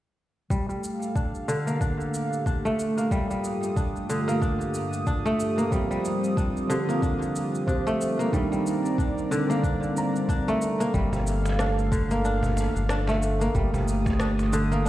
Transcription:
0.50 kora G3, analog synth pad A3 G4 A4 F5, kick, cabasa
0.69 kora G3, cabasa
0.84 cabasa
1.02 cabasa
1.16 kora D4, kick, cabasa
1.35 cabasa
1.48 kora D3, cabasa
1.67 kora A#3, cabasa
1.81 kora D4, kick, cabasa
2.01 cabasa
2.14 cabasa
2.33 cabasa
2.46 kora D4, kick, cabasa
2.65 kora A3, cabasa
2.79 cabasa
2.98 kora A#3, cabasa
3.11 analog synth pad G2 F4 D#6, kora G3, kick, cabasa
3.30 kora G3, cabasa
3.44 cabasa
3.63 cabasa
3.76 kora D4, kick, cabasa
3.96 cabasa
4.09 kora D3, cabasa
4.28 kora A#3, cabasa
4.42 kora D4, kick, cabasa
4.61 cabasa
4.74 cabasa
4.93 cabasa
5.07 kora D4, kick, cabasa
5.26 kora A3, cabasa
5.40 cabasa
5.58 kora A#3, cabasa
5.71 felt piano F3 C4 G4, kora G3, analog synth pad G3 C4 F4, kick, cabasa
5.91 kora G3, cabasa
6.05 cabasa
6.24 cabasa
6.37 kora D4, kick, cabasa
6.57 cabasa
6.67 kora D3, felt piano F3 C4 G4, cabasa
6.89 kora A#3, cabasa
7.02 kora D4, kick, cabasa
7.22 cabasa
7.36 cabasa
7.55 cabasa
7.67 felt piano F3 C4 G4, kora D4, kick, cabasa
7.87 kora A3, cabasa
8.01 cabasa
8.19 kora A#3, cabasa
8.31 felt piano D#3 D4 A#4, analog synth pad G3 C4 D5 A#5, kora G3, kick, cabasa
8.52 kora G3, cabasa
8.67 cabasa
8.86 cabasa
8.98 kora D4, kick, cabasa
9.18 cabasa
9.31 kora D3, felt piano D4 A#4, cabasa
9.50 kora A#3, cabasa
9.64 kora D4, kick, cabasa
9.83 cabasa
9.96 felt piano D4 A#5, cabasa
10.16 cabasa
10.29 kora D4, kick, cabasa
10.48 kora A3, cabasa
10.62 cabasa
10.80 kora A#3, cabasa
10.94 analog synth bass G1, kora G3, analog synth pad A3 A4 F5, kick, cabasa
11.13 kora G3, cajon bass, cabasa
11.27 cabasa
11.45 cajon slap, cabasa
11.59 kora D4, cross-stick, cabasa
11.79 cabasa
11.92 kora D3, kick, cabasa
12.11 kora A#3, cabasa
12.25 kora D4, cabasa
12.43 cajon bass, cabasa
12.57 cajon slap, cabasa
12.76 analog synth bass G1, cabasa
12.89 kora D4, cross-stick, cabasa
13.07 kora A3, cajon slap, cabasa
13.22 cabasa
13.41 kora A#3, cabasa
13.55 analog synth bass G1, kora G3, analog synth pad G4 D#6, kick, cabasa
13.74 kora G3, cajon bass, cabasa
13.88 cabasa
14.06 kick, cross-stick, cajon slap, cabasa
14.20 kora D4, cross-stick, cabasa
14.39 cajon slap, cabasa
14.53 kora D3, cabasa
14.72 kora A#3, cabasa
14.85 kora D4

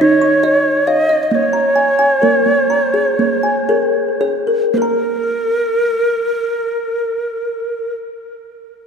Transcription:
Already playing: kalimba C#5 D#6
0.01 kalimba D#4, native american-style wooden flute C#5
0.21 kalimba C#6
0.43 kalimba C#5 D#5
0.87 kalimba C#5 F5, native american-style wooden flute D#5
1.09 kalimba D#5
1.23 native american-style wooden flute D#5
1.31 kalimba A#3, native american-style wooden flute C#5 D#5
1.53 kalimba A#5
1.76 kalimba G#5
1.99 kalimba G#5
2.22 kalimba A#3 A#4
2.46 kalimba A#3
2.70 kalimba A#5
2.94 kalimba G#4
3.19 kalimba A#3
3.43 kalimba G#5
3.69 kalimba G#4 A#4
4.21 kalimba G#4 C#5
4.47 kalimba A#4
4.74 kalimba A#3, native american-style wooden flute A#4 C5
4.78 kalimba A#4
4.82 kalimba A#5

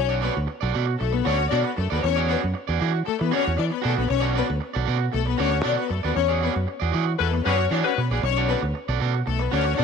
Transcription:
Already playing: fingered electric bass B1
0.09 clean electric guitar F#4 A4 D5
0.21 string section B3 B4, clean electric guitar F#4 A4 D5
0.35 fingered electric bass D2, muted clean electric guitar stroke
0.47 muted clean electric guitar stroke
0.61 fingered electric bass B1, clean electric guitar F#4 A4 D5
0.73 fingered electric bass B2, clean electric guitar F#4 A4 D5
0.87 muted clean electric guitar stroke
0.99 fingered electric bass B1, string section A3 A4, muted clean electric guitar stroke
1.13 string section B3 B4, muted clean electric guitar stroke
1.25 fingered electric bass D2, string section C#4 C#5, clean electric guitar F#4 A4 D5
1.39 muted clean electric guitar stroke
1.50 fingered electric bass B2, string section D4 D5, clean electric guitar F#4 A4 D5
1.65 string section B3 B4, muted clean electric guitar stroke
1.77 fingered electric bass F#2, string section A3 A4, muted clean electric guitar stroke
1.90 fingered electric bass D#2, string section B3 B4, clean electric guitar F#4 A4 D5
2.03 fingered electric bass E2, string section C#4 C#5, muted clean electric guitar stroke
2.16 clean electric guitar F#4 G#4 D5
2.28 string section B3 B4, clean electric guitar F#4 G#4 D5
2.42 fingered electric bass F#2, muted clean electric guitar stroke
2.54 muted clean electric guitar stroke
2.67 fingered electric bass E2, clean electric guitar F#4 G#4 D5
2.79 fingered electric bass E3, clean electric guitar F#4 G#4 D5
2.93 muted clean electric guitar stroke
3.05 string section A3 A4, muted clean electric guitar stroke, muted fingered electric bass stroke
3.19 fingered electric bass E3, string section B3 B4, muted clean electric guitar stroke
3.31 string section C#4 C#5, clean electric guitar F#4 G#4 D5
3.45 fingered electric bass E2, muted clean electric guitar stroke
3.57 fingered electric bass E3, string section D4 D5, muted clean electric guitar stroke
3.70 string section B3 B4, muted clean electric guitar stroke
3.82 fingered electric bass B2, string section A3 A4, clean electric guitar F#4 G#4 D5
3.97 fingered electric bass A#1, string section B3 B4, muted clean electric guitar stroke
4.07 fingered electric bass B1, string section C#4 C#5, muted clean electric guitar stroke
4.20 clean electric guitar F#4 A4 D5
4.33 string section B3 B4, clean electric guitar F#4 A4 D5
4.48 fingered electric bass D2, muted clean electric guitar stroke
4.60 muted clean electric guitar stroke
4.74 fingered electric bass B1, clean electric guitar F#4 A4 D5
4.85 fingered electric bass B2, clean electric guitar F#4 A4 D5
4.99 muted clean electric guitar stroke
5.12 fingered electric bass B1, string section A3 A4, muted clean electric guitar stroke
5.26 string section B3 B4, muted clean electric guitar stroke
5.38 fingered electric bass D2, string section C#4 C#5, clean electric guitar F#4 A4 D5
5.52 muted clean electric guitar stroke
5.63 fingered electric bass B2, string section D4 D5, clean electric guitar F#4 A4 D5
5.77 string section B3 B4, muted clean electric guitar stroke
5.89 fingered electric bass F#2, string section A3 A4, muted clean electric guitar stroke
6.03 fingered electric bass D#2, string section B3 B4, clean electric guitar F#4 A4 D5
6.15 fingered electric bass E2, string section C#4 C#5, muted clean electric guitar stroke
6.28 clean electric guitar F#4 G#4 D5
6.41 string section B3 B4, clean electric guitar F#4 G#4 D5
6.55 fingered electric bass F#2, muted clean electric guitar stroke
6.67 muted clean electric guitar stroke
6.80 fingered electric bass E2, clean electric guitar F#4 G#4 D5
6.92 fingered electric bass E3, clean electric guitar F#4 G#4 D5
7.06 muted clean electric guitar stroke
7.19 fingered electric bass E2, horn section G#3 F#4 B4, string section A3 A4, muted clean electric guitar stroke
7.32 string section B3 B4, muted clean electric guitar stroke
7.45 fingered electric bass F#2, horn section G#3 F#4 B4, string section C#4 C#5, clean electric guitar F#4 G#4 D5
7.60 muted clean electric guitar stroke
7.71 fingered electric bass E3, string section D4 D5, clean electric guitar F#4 G#4 D5
7.84 horn section G#3 F#4 B4, string section C#4 C#5, muted clean electric guitar stroke
7.97 fingered electric bass B2, string section B3 B4, muted clean electric guitar stroke
8.11 fingered electric bass A#1, string section G#3 G#4, clean electric guitar F#4 G#4 D5
8.23 fingered electric bass B1, string section C#4 C#5, muted clean electric guitar stroke
8.37 clean electric guitar F#4 A4 D5
8.49 string section B3 B4, clean electric guitar F#4 A4 D5
8.63 fingered electric bass D2, muted clean electric guitar stroke
8.74 muted clean electric guitar stroke
8.88 fingered electric bass B1, clean electric guitar F#4 A4 D5
9.00 fingered electric bass B2, clean electric guitar F#4 A4 D5
9.14 muted clean electric guitar stroke
9.26 fingered electric bass B1, string section A3 A4, muted clean electric guitar stroke
9.39 string section B3 B4, muted clean electric guitar stroke
9.51 fingered electric bass D2, string section C#4 C#5, clean electric guitar F#4 A4 D5
9.65 muted clean electric guitar stroke
9.77 fingered electric bass B2, string section D4 D5, clean electric guitar F#4 A4 D5

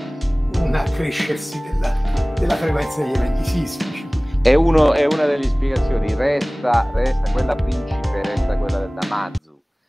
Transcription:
Already playing: grand piano D3 C4 F4 D#5 E5
0.21 sub bass E1, closed hi-hat
0.54 sub bass D1, grand piano D3 A#3 G4 E5, kick, closed hi-hat
0.86 kick, closed hi-hat
1.19 snare, closed hi-hat
1.52 grand piano A5, closed hi-hat
1.72 sub bass D1
1.84 grand piano G5, closed hi-hat
2.04 grand piano F5, snare
2.14 grand piano D3 A#3 G4 E5, closed hi-hat
2.18 kick
2.37 sub bass E1, kick, closed hi-hat
2.50 grand piano D5, snare, closed hi-hat
2.68 grand piano G5 A#5, kick
2.81 grand piano C5 A5 C6, closed hi-hat
3.02 grand piano E5 G5
3.13 sub bass D1, grand piano D3 C4 F4 E5, kick, closed hi-hat
3.47 kick, closed hi-hat
3.80 snare, closed hi-hat
4.13 kick, closed hi-hat
4.33 sub bass F1
4.45 closed hi-hat
4.77 grand piano D3 C4 F4 D#5, kick, closed hi-hat
4.86 grand piano E5
4.98 closed hi-hat
5.11 snare, closed hi-hat
5.43 sub bass E1, closed hi-hat
5.76 sub bass D1, grand piano D3 A#3 G4 E5, kick, closed hi-hat
6.08 kick, closed hi-hat
6.41 snare, closed hi-hat
6.74 grand piano A5, kick, closed hi-hat
6.94 sub bass D1
7.06 grand piano G5, closed hi-hat
7.26 grand piano F5, snare, closed hi-hat
7.36 grand piano D3 A#3 G4 E5, closed hi-hat
7.40 kick
7.59 sub bass E1, kick
7.72 grand piano D5, kick, closed hi-hat
7.91 grand piano G5 A#5, kick
8.03 grand piano C5 A5 C6, kick, closed hi-hat
8.24 grand piano E5 G5, snare
8.35 sub bass D1, grand piano D3 C4 F4 E5, kick, closed hi-hat
8.69 kick, closed hi-hat
9.02 snare, closed hi-hat
9.35 kick

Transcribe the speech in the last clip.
un accrescersi del, della frequenza degli eventi sismici. È, uno, è una delle spiegazioni, resta, resta, quella principe, resta quella del Namazu.